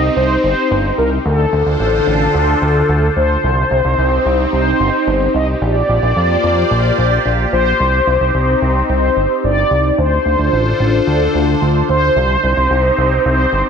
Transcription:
0.00 1.23 C4 medium
0.00 1.23 D#4 medium
0.00 1.21 G4 medium
0.00 0.12 D#5 loud
0.16 0.37 C2 medium
0.16 0.42 C5 loud
0.43 0.54 G1 medium
0.43 0.94 C5 loud
0.71 0.91 G1 loud
0.97 1.19 C2 medium
0.97 1.10 A#4 loud
1.25 1.46 D2 loud
1.25 3.41 D3 medium
1.25 3.41 D4 medium
1.25 3.41 F4 medium
1.25 3.41 A4 medium
1.25 1.36 A#4 loud
1.25 3.41 C5 medium
1.36 1.78 A4 loud
1.53 1.63 D2 loud
1.66 1.77 D2 medium
1.80 2.00 A1 medium
1.80 3.12 A4 loud
2.07 2.28 A1 medium
2.34 2.55 D2 loud
2.62 2.82 D2 loud
2.89 3.10 D2 medium
3.16 3.37 D2 medium
3.16 4.51 C5 loud
3.43 3.64 C2 loud
3.43 5.59 C4 medium
3.43 5.59 D#4 medium
3.43 9.94 G4 medium
3.71 3.81 C2 medium
3.85 3.95 C2 medium
3.98 4.19 C2 loud
4.26 4.46 C2 medium
4.52 4.73 C2 medium
4.52 5.37 C5 loud
4.80 4.90 G1 medium
5.07 5.28 G1 loud
5.34 5.55 C2 medium
5.34 5.47 D#5 loud
5.61 5.82 A#1 loud
5.61 7.78 A#3 medium
5.61 7.78 F4 medium
5.61 7.78 C5 medium
5.61 7.21 D5 loud
5.61 7.78 D5 medium
5.89 5.99 A#1 medium
6.03 6.13 A#1 medium
6.16 6.37 F2 medium
6.43 6.64 F2 medium
6.71 6.91 A#1 loud
6.98 7.19 A#1 medium
7.25 7.46 A#1 medium
7.52 7.73 A#1 medium
7.52 8.85 C5 loud
7.80 8.00 C2 loud
7.80 9.96 C4 medium
7.80 9.96 D#4 medium
8.07 8.17 C2 medium
8.21 8.31 C2 medium
8.35 8.55 C2 medium
8.62 8.82 C2 medium
8.89 9.10 C2 medium
8.89 9.45 C5 loud
9.16 9.27 G1 medium
9.44 9.64 G1 loud
9.44 10.00 D5 loud
9.71 9.91 C2 medium
9.98 10.19 D2 loud
9.98 12.14 D3 medium
9.98 12.14 D4 medium
9.98 12.14 F4 medium
9.98 12.14 A4 medium
9.98 11.03 C5 loud
9.98 12.14 C5 medium
10.26 10.36 D2 medium
10.39 10.49 D2 medium
10.53 10.73 A1 medium
10.80 11.00 A1 medium
11.07 11.28 D2 loud
11.07 11.58 A4 medium
11.35 11.55 D2 loud
11.62 11.82 D2 medium
11.89 12.10 D2 medium
11.89 13.21 C5 loud
12.16 12.37 C2 loud
12.16 13.70 C4 medium
12.16 13.70 D#4 medium
12.16 13.70 G4 medium
12.43 12.54 C2 medium
12.57 12.67 C2 medium
12.71 12.91 C2 loud
12.98 13.19 C2 medium
13.25 13.46 C2 medium
13.25 13.70 C5 loud
13.52 13.63 G1 medium

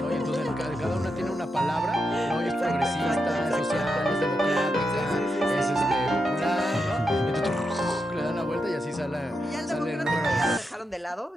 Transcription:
0.00 0.13 F2 medium
0.00 0.10 A3 soft
0.00 0.10 C4 soft
0.00 0.11 F4 soft
0.00 1.39 C5 medium
0.10 0.43 A3 soft
0.10 0.44 C4 soft
0.10 0.44 F4 soft
0.47 0.82 C2 medium
0.84 1.17 A3 soft
0.84 1.17 C4 soft
0.84 1.17 F4 soft
1.20 1.54 A3 soft
1.20 1.54 C4 soft
1.20 1.55 F4 soft
1.56 1.93 A#1 medium
1.56 1.75 A#5 medium
1.76 1.94 A5 medium
1.94 2.28 A#3 soft
1.94 2.28 D4 soft
1.94 2.29 F4 soft
1.94 2.12 G5 medium
2.12 2.31 F5 medium
2.30 2.63 A#3 soft
2.30 2.64 D4 soft
2.30 2.64 F4 soft
2.30 2.49 G5 medium
2.48 2.64 F5 medium
2.65 3.00 F2 medium
2.65 2.83 F5 medium
2.82 3.00 G5 medium
2.99 3.34 A#3 soft
2.99 3.34 D4 soft
2.99 3.34 F4 soft
2.99 3.18 F5 medium
3.17 3.36 D5 medium
3.35 3.68 A#3 soft
3.35 3.69 D4 soft
3.35 3.69 F4 medium
3.35 3.54 F5 medium
3.53 3.71 C5 medium
3.70 4.05 B1 medium
3.70 3.88 D5 medium
3.87 4.05 D#5 medium
4.06 4.39 G3 medium
4.06 4.39 D4 soft
4.06 4.39 F4 medium
4.06 4.24 D5 medium
4.22 4.41 B4 medium
4.39 4.73 G3 soft
4.39 4.73 D4 soft
4.39 4.73 F4 medium
4.39 4.58 D5 medium
4.57 4.75 C5 medium
4.74 5.08 B1 medium
4.74 5.42 B4 loud
5.09 5.40 G3 medium
5.09 5.40 D4 medium
5.09 5.40 F4 medium
5.41 5.73 G3 medium
5.41 5.73 D4 soft
5.41 5.74 F4 medium
5.41 5.59 D5 medium
5.58 5.76 F5 medium
5.76 6.09 C2 medium
5.76 5.93 A5 loud
5.91 6.09 G5 medium
6.08 6.40 G3 medium
6.08 6.40 C4 soft
6.08 6.40 D#4 medium
6.08 6.25 F5 medium
6.25 6.43 D#5 medium
6.42 6.73 G3 soft
6.42 6.73 C4 soft
6.42 6.73 D#4 medium
6.42 6.59 F5 medium
6.58 6.73 D#5 medium
6.75 7.08 D#2 medium
6.75 6.91 D#5 medium
6.90 7.08 F5 medium
7.07 7.40 G3 soft
7.07 7.41 C4 soft
7.07 7.41 G4 soft
7.07 7.34 G5 medium
7.34 7.43 D#5 medium
7.43 7.79 F2 medium
7.43 7.77 A3 soft
7.43 7.77 C4 soft
7.43 7.78 F4 soft
7.43 7.70 D5 medium
7.70 7.77 C5 medium
7.79 8.16 A#1 soft
7.79 8.54 C5 medium
8.17 8.51 A#3 soft
8.17 8.51 D4 soft
8.17 8.51 F4 soft
8.54 8.89 A#3 soft
8.54 8.89 D4 soft
8.54 8.89 F4 soft
8.54 9.69 A#4 soft
8.93 9.30 F2 soft
9.31 9.66 A#3 soft
9.31 9.66 D4 soft
9.31 9.67 F4 soft
9.70 10.04 A#3 soft
9.70 10.05 D4 soft
9.70 10.05 F4 soft
10.06 10.42 A#1 medium
10.06 10.24 A#5 medium
10.06 10.25 A#6 medium
10.24 10.42 A5 medium
10.24 10.42 A6 medium
10.42 10.57 A#3 medium
10.42 10.57 D4 medium
10.42 10.57 F4 medium
10.42 10.57 G5 medium
10.42 10.57 G6 medium

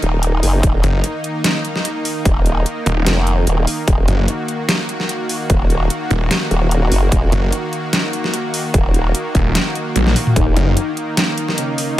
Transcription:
0.00 0.41 D#1 loud
0.00 11.99 D#3 medium
0.00 11.99 A#3 medium
0.00 3.86 D#4 medium
0.00 closed hi-hat medium
0.23 closed hi-hat medium
0.43 0.62 F#1 medium
0.43 open hi-hat loud
0.63 0.82 D#1 loud
0.63 kick loud
0.63 closed hi-hat medium
0.83 1.02 F#1 medium
0.83 closed hi-hat medium
1.04 closed hi-hat medium
1.24 closed hi-hat medium
1.44 snare loud
1.44 closed hi-hat medium
1.65 closed hi-hat medium
1.76 snare soft
1.85 closed hi-hat medium
2.05 open hi-hat medium
2.25 2.64 D#1 medium
2.25 kick loud
2.25 closed hi-hat medium
2.46 closed hi-hat medium
2.66 closed hi-hat medium
2.86 3.05 D#1 loud
2.86 closed hi-hat medium
3.06 3.46 F1 loud
3.06 snare loud
3.06 closed hi-hat medium
3.27 closed hi-hat medium
3.47 3.66 D#1 loud
3.47 closed hi-hat medium
3.67 open hi-hat medium
3.88 4.06 D#1 medium
3.88 10.34 F#4 medium
3.88 kick loud
3.88 closed hi-hat medium
4.08 4.27 F#1 loud
4.08 closed hi-hat medium
4.28 closed hi-hat medium
4.48 closed hi-hat soft
4.69 snare loud
4.69 closed hi-hat medium
4.89 closed hi-hat soft
5.00 snare soft
5.09 closed hi-hat medium
5.29 open hi-hat medium
5.50 5.89 D#1 loud
5.50 kick loud
5.50 closed hi-hat medium
5.70 closed hi-hat medium
5.90 closed hi-hat medium
6.11 6.29 D#1 loud
6.11 closed hi-hat soft
6.31 snare loud
6.31 closed hi-hat medium
6.51 6.90 D#1 loud
6.51 closed hi-hat medium
6.71 closed hi-hat medium
6.92 7.10 F#1 medium
6.92 open hi-hat medium
7.12 7.31 D#1 loud
7.12 kick loud
7.12 closed hi-hat medium
7.32 7.51 F#1 loud
7.32 closed hi-hat medium
7.52 closed hi-hat medium
7.73 closed hi-hat medium
7.93 snare loud
7.93 closed hi-hat medium
8.13 closed hi-hat medium
8.24 snare soft
8.34 closed hi-hat medium
8.54 open hi-hat loud
8.74 9.13 D#1 loud
8.74 kick loud
8.74 closed hi-hat medium
8.94 closed hi-hat medium
9.15 closed hi-hat medium
9.35 9.54 D#1 loud
9.35 kick medium
9.35 closed hi-hat medium
9.55 snare loud
9.55 closed hi-hat medium
9.75 closed hi-hat medium
9.96 10.14 A#1 loud
9.96 closed hi-hat medium
9.96 high tom medium
10.07 snare soft
10.07 high tom medium
10.16 open hi-hat loud
10.27 mid tom medium
10.36 10.55 D#1 loud
10.36 10.90 D#3 medium
10.36 11.99 D#4 medium
10.36 10.90 D#4 loud
10.36 kick loud
10.36 closed hi-hat medium
10.56 10.75 F#1 loud
10.56 closed hi-hat medium
10.77 closed hi-hat medium
10.97 closed hi-hat medium
11.17 snare loud
11.17 closed hi-hat medium
11.38 closed hi-hat medium
11.49 snare soft
11.58 11.99 C#3 medium
11.58 11.99 C#4 medium
11.58 closed hi-hat medium
11.78 open hi-hat loud

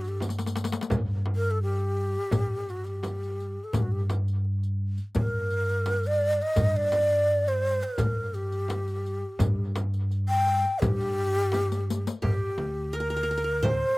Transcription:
0.00 0.73 G2 loud
0.00 0.10 F#4 medium
0.04 riq soft
0.08 0.19 G4 medium
0.20 riq medium
0.20 darbuka tek medium
0.20 frame drum medium
0.29 riq medium
0.29 darbuka ka medium
0.39 riq medium
0.39 darbuka tek medium
0.46 riq medium
0.46 darbuka ka medium
0.56 riq medium
0.56 darbuka tek medium
0.64 riq medium
0.64 darbuka ka medium
0.72 riq medium
0.72 darbuka tek medium
0.81 riq medium
0.81 darbuka ka medium
0.90 2.15 G2 medium
0.90 riq medium
0.90 darbuka dum medium
0.90 frame drum loud
1.26 darbuka tek medium
1.26 frame drum medium
1.36 1.52 A#4 medium
1.44 riq soft
1.51 1.62 A4 medium
1.62 2.72 G4 medium
1.62 darbuka ka soft
1.79 riq soft
2.15 riq soft
2.31 3.57 G2 medium
2.31 riq medium
2.31 frame drum medium
2.31 darbuka dum medium
2.69 2.86 F#4 medium
2.69 riq soft
2.85 3.65 G4 medium
2.85 riq soft
3.03 riq soft
3.03 darbuka tek medium
3.03 frame drum medium
3.23 riq soft
3.40 riq soft
3.64 3.75 A4 medium
3.73 4.98 G2 loud
3.73 3.84 G4 medium
3.73 riq medium
3.73 darbuka dum medium
3.73 frame drum medium
3.82 3.93 F#4 medium
3.92 4.01 G4 medium
4.10 riq soft
4.10 darbuka tek medium
4.10 frame drum medium
4.28 riq soft
4.45 darbuka ka soft
4.63 riq soft
4.98 riq soft
5.15 6.39 G2 medium
5.15 riq medium
5.15 frame drum medium
5.15 darbuka dum medium
5.19 6.08 A#4 medium
5.50 riq soft
5.69 riq soft
5.86 riq soft
5.86 darbuka tek medium
5.86 frame drum medium
6.03 6.43 D5 loud
6.03 riq soft
6.21 riq soft
6.42 6.78 D#5 loud
6.56 7.80 G2 loud
6.56 riq medium
6.56 darbuka dum medium
6.56 frame drum medium
6.76 7.50 D5 loud
6.92 riq soft
6.92 darbuka tek medium
6.92 frame drum medium
7.10 riq soft
7.28 darbuka ka soft
7.46 7.85 C5 medium
7.46 riq soft
7.81 8.36 A#4 medium
7.81 riq soft
7.98 9.22 G2 medium
7.98 riq medium
7.98 frame drum medium
7.98 darbuka dum medium
8.34 9.71 G4 medium
8.34 riq soft
8.52 riq soft
8.68 riq soft
8.68 darbuka tek medium
8.68 frame drum medium
8.88 riq soft
9.06 riq soft
9.39 10.63 G2 loud
9.39 riq medium
9.39 frame drum medium
9.39 darbuka dum medium
9.76 riq soft
9.76 darbuka tek medium
9.76 frame drum medium
9.94 riq soft
9.94 darbuka ka soft
10.11 riq soft
10.11 darbuka ka soft
10.29 10.81 G5 loud
10.29 darbuka ka soft
10.47 riq soft
10.47 darbuka ka soft
10.64 riq soft
10.64 darbuka ka soft
10.80 12.05 G2 loud
10.80 12.08 G4 loud
10.80 riq medium
10.80 darbuka dum medium
10.80 frame drum medium
11.00 riq soft
11.00 darbuka ka soft
11.18 riq soft
11.36 riq soft
11.52 riq medium
11.52 darbuka tek medium
11.52 frame drum medium
11.72 riq medium
11.90 riq medium
12.07 riq medium
12.22 12.54 G2 medium
12.22 13.48 G4 medium
12.22 12.97 G4 medium
12.22 darbuka dum medium
12.22 frame drum medium
12.58 13.81 D2 medium
12.58 darbuka tek medium
12.58 frame drum medium
12.76 darbuka ka soft
12.93 13.00 A#4 medium
12.93 13.66 A#4 medium
12.93 darbuka ka soft
13.00 13.10 A#4 medium
13.10 13.16 A#4 medium
13.16 13.23 A#4 medium
13.23 13.30 A#4 medium
13.31 13.37 A#4 soft
13.37 13.44 A#4 medium
13.44 13.98 A#4 medium
13.63 13.98 C5 medium
13.63 13.98 C5 loud
13.63 darbuka dum medium
13.63 frame drum medium

